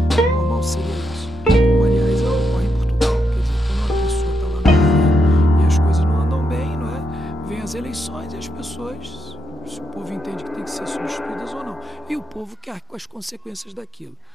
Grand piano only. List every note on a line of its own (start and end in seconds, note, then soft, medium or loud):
0.00 4.64 D#3 medium
0.00 1.48 G3 soft
0.00 4.66 A#3 soft
0.00 4.67 D4 soft
0.00 4.66 F4 medium
1.49 4.64 G3 soft
1.49 4.66 C4 soft
1.49 4.67 D#4 soft
2.30 3.40 C5 soft
3.00 4.32 A#4 soft
3.90 5.09 G4 soft
4.65 9.50 D#2 medium
4.65 9.52 D3 medium
4.65 9.51 D#3 medium
4.65 9.51 G3 medium
4.65 9.53 F4 medium